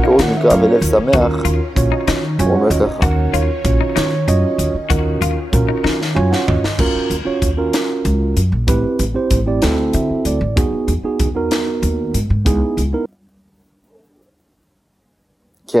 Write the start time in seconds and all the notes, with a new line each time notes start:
Already playing: D#3 C#4 F4 F#4 A#4
0.04 D#4 F5
0.19 D#3 D#4 F#5, snare, closed hi-hat
0.37 E5
0.50 F#2 C#4 F4 F#4 A#4 F5, closed hi-hat
0.68 C#5
0.81 D#2, closed hi-hat
0.98 muted upright bass stroke
1.13 D#2 C#4 F4 F#4 A#4, kick, closed hi-hat
1.45 D#2 F4, closed hi-hat
1.76 A#1 C#4 F4 F#4 C#5, kick, closed hi-hat
1.92 D#4
2.07 D#3 D#4, snare, closed hi-hat
2.39 F#2 C#4 F4 F#4 C#5 G#5, closed hi-hat
2.55 F#5
2.70 D#2 D#5, closed hi-hat
2.86 muted upright bass stroke
3.02 D#2 C#4 D#4 F#4 A#4 F#5, kick, closed hi-hat
3.33 D#2 F4 C#5, closed hi-hat
3.64 A#1 C#4 F4 F#4 C#5, kick, closed hi-hat
3.81 D#4
3.96 D#3 D#4 C#5, snare, closed hi-hat
4.28 F#2 C#4 F4 F#4 C#5 D#5, closed hi-hat
4.58 D#2, closed hi-hat
4.74 muted upright bass stroke
4.89 D#2 C#4 F4 F#4 A#4, kick, closed hi-hat
5.21 D#2 F4, closed hi-hat
5.52 A#1 C#4 F4 F#4 A#4, kick, closed hi-hat
5.69 D#4
5.84 D#3 D#4, snare
6.02 snare
6.15 F#2 C#4 F4 F#4 C#5 G#5
6.31 F#5, snare
6.48 D#2 D#5, floor tom
6.63 muted upright bass stroke, snare
6.79 D#2 C#4 F4 F#4 A#4, kick, crash
6.95 muted upright bass stroke
7.10 D#2, closed hi-hat
7.25 C#4 F4 F#4 C#5, muted upright bass stroke
7.42 D#2, kick, closed hi-hat
7.57 C#4 F4 F#4 A#4
7.73 snare, closed hi-hat
8.05 C#2, closed hi-hat
8.36 F#2, closed hi-hat
8.52 A#1
8.67 A1 C4 E4 G4 B4, kick, closed hi-hat
8.99 A1, closed hi-hat
9.14 C4 E4 G4 C5
9.31 A1, kick, closed hi-hat
9.46 C4 E4 G4 D5
9.62 D2 C4 E4 F#4 A4, snare, closed hi-hat
9.93 D3 E5, closed hi-hat
10.10 muted upright bass stroke
10.25 D2 D5, closed hi-hat
10.41 A1
10.56 E2 B3 D#4 F#4 G#4, kick, closed hi-hat
10.72 muted upright bass stroke
10.88 E2, closed hi-hat
11.03 B3 D#4 F#4 G#4, muted upright bass stroke
11.20 E2, kick, closed hi-hat
11.35 B3 D#4 F#4 A#4
11.51 snare, closed hi-hat
11.82 D#2, closed hi-hat
12.14 G#2, closed hi-hat
12.30 G#2
12.45 C#2 B3 D#4 E4 G#4, kick, closed hi-hat
12.77 C#2, closed hi-hat
12.93 B3 D#4 E4 A#4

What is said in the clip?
פירוש שנקרא ולב שמח, הוא אומר ככה. כי